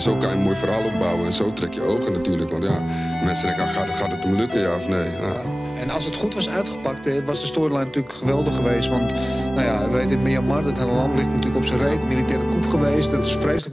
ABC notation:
X:1
M:3/4
L:1/16
Q:1/4=66
K:Clyd
V:1 name="Violin"
e8 z4 | f8 e4 | B8- B2 z2 | e6 c2 B4 |
A8 d4 |]
V:2 name="Viola"
z12 | z12 | z12 | G12- |
G12 |]
V:3 name="Cello"
C2 E2 D2 C6 | B,2 D2 E2 B,6 | D4 D2 E2 F2 D2 | G,12 |
A,12 |]
V:4 name="Felt piano"
C,,4 A,4 [Gc]4 | E,,4 G,4 [FB]4 | D,,4 A,4 [FB]4 | C,, C G C B, C D C G,, G F G |
D,, A, G A, G, A, B, A, A,, G F G |]
V:5 name="Double bass" clef=bass
z12 | z12 | z12 | C,,12 |
D,,12 |]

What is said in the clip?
zo kan je een mooi verhaal opbouwen. En zo trek je ogen natuurlijk. Want ja, mensen denken, ah, gaat, het- gaat het hem lukken, ja of nee? Ja. En als het goed was uitgepakt, eh, was de storyline natuurlijk geweldig geweest. Want, nou ja, we weten in Myanmar, dat hele land ligt natuurlijk op zijn reet. Militaire coup geweest, dat is vreselijk